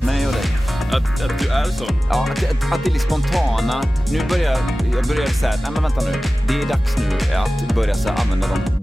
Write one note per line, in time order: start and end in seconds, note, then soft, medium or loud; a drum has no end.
0.00 0.14 D#2 loud
0.00 0.28 F#3 loud
0.00 1.87 F#3 medium
0.00 0.28 C#4 medium
0.00 1.87 C#4 medium
0.00 0.14 D#4 loud
0.00 0.28 D#4 medium
0.00 0.14 F4 medium
0.00 0.14 F#4 medium
0.00 0.14 C#5 loud
0.00 0.28 F5 loud
0.00 1.87 F5 medium
0.00 sub drop medium
0.09 closed hi-hat medium
0.09 tambourine soft
0.19 0.38 A#1 loud
0.19 open hi-hat loud
0.19 tambourine medium
0.19 high conga medium
0.33 0.39 F#3 medium
0.33 0.40 C#4 medium
0.33 0.57 D#4 medium
0.33 0.40 D#4 medium
0.33 0.40 F4 medium
0.33 0.57 F4 medium
0.33 0.57 F#4 medium
0.33 0.57 C#5 loud
0.33 closed hi-hat soft
0.33 tambourine soft
0.44 0.54 D#2 medium
0.44 kick loud
0.44 clap loud
0.44 closed hi-hat medium
0.57 closed hi-hat soft
0.57 tambourine soft
0.68 0.86 A#1 medium
0.68 0.81 F#3 medium
0.68 0.81 C#4 medium
0.68 0.81 D#4 medium
0.68 0.81 F4 loud
0.68 open hi-hat medium
0.68 tambourine loud
0.81 0.92 D#4 medium
0.81 0.92 F4 medium
0.81 0.92 F#4 medium
0.81 0.93 C#5 loud
0.81 closed hi-hat soft
0.81 tambourine soft
0.81 high conga medium
0.81 low conga medium
0.92 kick loud
0.92 closed hi-hat medium
0.92 tambourine medium
1.05 1.16 F#3 medium
1.05 1.16 C#4 medium
1.05 1.16 D#4 medium
1.05 1.16 F4 medium
1.05 muted clean electric guitar stroke loud
1.05 closed hi-hat soft
1.05 tambourine soft
1.16 1.35 A#1 loud
1.16 muted clean electric guitar stroke soft
1.16 open hi-hat loud
1.16 tambourine medium
1.29 1.40 F#3 medium
1.29 1.40 C#4 medium
1.29 1.40 D#4 medium
1.29 1.40 F4 medium
1.29 cross-stick medium
1.29 closed hi-hat soft
1.29 tambourine soft
1.40 1.65 D#2 medium
1.40 muted clean electric guitar stroke medium
1.40 kick loud
1.40 clap loud
1.40 closed hi-hat medium
1.54 muted clean electric guitar stroke soft
1.54 closed hi-hat soft
1.54 tambourine soft
1.54 high conga medium
1.65 1.75 A#1 medium
1.65 open hi-hat loud
1.65 tambourine loud
1.78 muted clean electric guitar stroke soft
1.78 closed hi-hat medium
1.78 tambourine soft
1.88 2.07 C#2 loud
1.88 2.08 C#4 loud
1.88 2.08 G#4 loud
1.88 3.81 G#4 medium
1.88 2.08 A#4 loud
1.88 2.08 C5 loud
1.88 kick loud
1.88 closed hi-hat medium
1.88 tambourine medium
2.02 closed hi-hat medium
2.02 tambourine soft
2.13 2.31 C#3 loud
2.13 2.28 C#5 medium
2.13 open hi-hat loud
2.13 tambourine loud
2.13 high conga loud
2.26 2.33 A#3 medium
2.26 2.33 C4 medium
2.26 2.51 C#4 medium
2.26 2.33 C#4 medium
2.26 2.51 G#4 medium
2.26 2.34 G#4 medium
2.26 2.51 A#4 medium
2.26 2.51 C#5 medium
2.26 closed hi-hat soft
2.26 tambourine soft
2.37 2.47 C#2 medium
2.37 kick loud
2.37 clap loud
2.37 closed hi-hat medium
2.37 tambourine soft
2.51 closed hi-hat soft
2.51 tambourine soft
2.61 2.80 C#3 medium
2.61 2.74 A#3 medium
2.61 2.75 C4 medium
2.61 2.75 C#4 medium
2.61 2.75 G#4 loud
2.61 3.10 A#4 loud
2.61 open hi-hat loud
2.61 tambourine medium
2.74 2.86 C#4 medium
2.74 2.86 G#4 medium
2.74 2.86 A#4 medium
2.74 2.86 C5 loud
2.74 closed hi-hat soft
2.74 tambourine soft
2.74 high conga medium
2.74 low conga medium
2.85 2.96 C#2 medium
2.85 kick loud
2.85 closed hi-hat medium
2.85 tambourine medium
2.99 3.10 A#3 medium
2.99 3.10 C4 medium
2.99 3.10 C#4 medium
2.99 3.10 G#4 medium
2.99 muted clean electric guitar stroke loud
2.99 clap soft
2.99 closed hi-hat soft
2.99 tambourine soft
3.10 3.28 C#3 loud
3.10 muted clean electric guitar stroke soft
3.10 kick medium
3.10 open hi-hat loud
3.10 tambourine medium
3.23 3.34 A#3 medium
3.23 3.34 C4 medium
3.23 3.34 C#4 medium
3.23 3.34 G#4 medium
3.23 closed hi-hat soft
3.23 tambourine soft
3.34 3.60 C#2 medium
3.34 3.47 C#5 medium
3.34 muted clean electric guitar stroke medium
3.34 kick loud
3.34 clap loud
3.34 closed hi-hat medium
3.47 muted clean electric guitar stroke soft
3.47 closed hi-hat soft
3.47 tambourine soft
3.47 high conga medium
3.58 3.68 C#3 medium
3.58 3.81 F5 medium
3.58 cross-stick medium
3.58 open hi-hat medium
3.58 tambourine loud
3.72 muted clean electric guitar stroke soft
3.72 closed hi-hat medium
3.72 tambourine soft
3.82 4.01 D#2 loud
3.82 5.74 F#3 medium
3.82 5.74 C#4 medium
3.82 4.01 D#4 loud
3.82 4.01 F4 loud
3.82 4.02 F#4 medium
3.82 4.02 C#5 loud
3.82 5.74 F5 medium
3.82 kick loud
3.82 closed hi-hat medium
3.82 tambourine soft
3.96 closed hi-hat medium
3.96 tambourine soft
4.07 4.25 A#1 loud
4.07 open hi-hat loud
4.07 tambourine medium
4.07 high conga loud
4.20 4.27 F#3 medium
4.20 4.27 C#4 medium
4.20 4.44 D#4 loud
4.20 4.27 D#4 medium
4.20 4.44 F4 medium
4.20 4.27 F4 medium
4.20 4.44 F#4 medium
4.20 4.44 A#4 loud
4.20 closed hi-hat soft
4.20 tambourine soft
4.30 4.41 D#2 medium
4.30 kick loud
4.30 clap loud
4.30 closed hi-hat medium
4.30 tambourine soft
4.44 closed hi-hat soft
4.44 tambourine soft
4.55 4.73 A#1 medium
4.55 4.68 F#3 loud
4.55 4.68 C#4 medium
4.55 4.68 D#4 medium
4.55 4.68 F4 loud
4.55 open hi-hat loud
4.55 tambourine medium
4.68 4.79 D#4 loud
4.68 4.79 F4 medium
4.68 4.80 F#4 medium
4.68 4.80 A#4 medium
4.68 closed hi-hat soft
4.68 tambourine soft
4.68 high conga medium
4.68 low conga medium
4.79 4.89 D#2 medium
4.79 kick loud
4.79 closed hi-hat medium
4.79 tambourine soft
4.92 5.03 F#3 medium
4.92 5.03 C#4 medium
4.92 5.03 D#4 medium
4.92 5.03 F4 medium
4.92 muted clean electric guitar stroke loud
4.92 closed hi-hat soft
4.92 tambourine soft
5.03 5.22 A#1 loud
5.03 muted clean electric guitar stroke soft
5.03 open hi-hat loud
5.03 tambourine medium
5.17 5.27 F#3 medium
5.17 5.28 C#4 medium
5.17 5.28 D#4 medium
5.17 5.28 F4 medium
5.17 cross-stick medium
5.17 closed hi-hat soft
5.17 tambourine soft
5.28 5.52 D#2 medium
5.28 muted clean electric guitar stroke medium
5.28 kick loud
5.28 clap loud
5.28 closed hi-hat medium
5.41 muted clean electric guitar stroke soft
5.41 closed hi-hat soft
5.41 tambourine soft
5.41 high conga medium
5.52 5.62 A#1 medium
5.52 open hi-hat loud
5.52 tambourine loud
5.65 muted clean electric guitar stroke soft
5.65 closed hi-hat medium
5.65 tambourine soft
5.76 5.94 C#2 loud
5.76 5.95 C#4 loud
5.76 7.68 G#4 medium
5.76 5.95 G#4 medium
5.76 5.95 A#4 loud
5.76 5.95 C5 loud
5.76 kick loud
5.76 closed hi-hat medium
5.76 tambourine medium
5.89 closed hi-hat soft
5.89 tambourine soft
6.00 6.18 C#3 loud
6.00 6.15 C#5 loud
6.00 open hi-hat loud
6.00 tambourine medium
6.00 high conga medium
6.13 6.20 A#3 medium
6.13 6.20 C4 medium
6.13 6.38 C#4 medium
6.13 6.20 C#4 medium
6.13 6.38 G#4 medium
6.13 6.20 G#4 medium
6.13 6.38 A#4 medium
6.13 6.38 D#5 medium
6.13 closed hi-hat soft
6.13 tambourine soft
6.13 low conga medium
6.24 6.34 C#2 medium
6.24 kick loud
6.24 clap loud
6.24 closed hi-hat medium
6.24 tambourine soft
6.38 closed hi-hat soft
6.38 tambourine soft
6.48 6.67 C#3 medium
6.48 6.61 A#3 medium
6.48 6.61 C4 medium
6.48 6.62 C#4 medium
6.48 6.62 G#4 loud
6.48 6.62 D#5 medium
6.48 open hi-hat loud
6.48 tambourine medium
6.62 6.73 C#4 medium
6.62 6.73 G#4 medium
6.62 6.73 A#4 medium
6.62 6.73 C5 medium
6.62 closed hi-hat soft
6.62 tambourine soft
6.62 high conga medium
6.62 low conga medium
6.73 6.83 C#2 loud
6.73 6.96 C#5 medium
6.73 kick loud
6.73 closed hi-hat medium
6.73 tambourine soft
6.86 6.97 A#3 medium
6.86 6.97 C4 medium
6.86 6.97 C#4 medium
6.86 6.97 G#4 medium
6.86 muted clean electric guitar stroke loud
6.86 clap soft
6.86 closed hi-hat soft
6.86 tambourine soft
6.97 7.07 C#3 loud
6.97 7.20 D#5 medium
6.97 muted clean electric guitar stroke soft
6.97 kick medium
6.97 open hi-hat loud
6.97 tambourine medium
7.10 7.21 A#3 medium
7.10 7.21 C4 medium
7.10 7.21 C#4 medium
7.10 7.21 G#4 medium
7.10 closed hi-hat soft
7.10 tambourine soft
7.21 7.39 C#2 loud
7.21 7.44 F5 medium
7.21 muted clean electric guitar stroke medium
7.21 kick loud
7.21 clap loud
7.21 closed hi-hat medium
7.34 muted clean electric guitar stroke soft
7.34 closed hi-hat soft
7.34 tambourine soft
7.34 high conga medium
7.45 7.64 C#3 loud
7.45 7.68 G#5 medium
7.45 cross-stick medium
7.45 open hi-hat medium
7.45 tambourine medium
7.58 muted clean electric guitar stroke soft
7.58 closed hi-hat medium
7.58 tambourine soft
7.69 7.88 D#2 loud
7.69 8.79 F#3 medium
7.69 8.79 C#4 medium
7.69 7.88 D#4 loud
7.69 7.88 F4 loud
7.69 7.89 F#4 medium
7.69 7.89 C#5 loud
7.69 8.79 F5 medium
7.69 kick loud
7.69 closed hi-hat medium
7.69 tambourine soft
7.83 closed hi-hat medium
7.83 tambourine soft
7.94 8.12 A#1 loud
7.94 open hi-hat loud
7.94 tambourine medium
7.94 high conga loud
8.07 8.14 F#3 medium
8.07 8.14 C#4 medium
8.07 8.31 D#4 medium
8.07 8.14 D#4 medium
8.07 8.31 F4 medium
8.07 8.14 F4 medium
8.07 8.32 F#4 medium
8.07 8.32 C#5 loud
8.07 closed hi-hat soft
8.07 tambourine soft
8.18 8.28 D#2 medium
8.18 kick loud
8.18 clap loud
8.18 closed hi-hat medium
8.31 closed hi-hat soft
8.31 tambourine soft
8.42 8.60 A#1 medium
8.42 8.55 F#3 medium
8.42 8.55 C#4 medium
8.42 8.55 D#4 medium
8.42 8.55 F4 loud
8.42 open hi-hat medium
8.42 tambourine medium
8.55 8.66 D#4 medium
8.55 8.66 F4 medium
8.55 8.67 F#4 medium
8.55 8.67 C#5 loud
8.55 closed hi-hat soft
8.55 tambourine soft
8.55 high conga medium
8.55 low conga medium
8.66 8.76 D#2 medium
8.66 kick loud
8.66 closed hi-hat medium
8.66 tambourine soft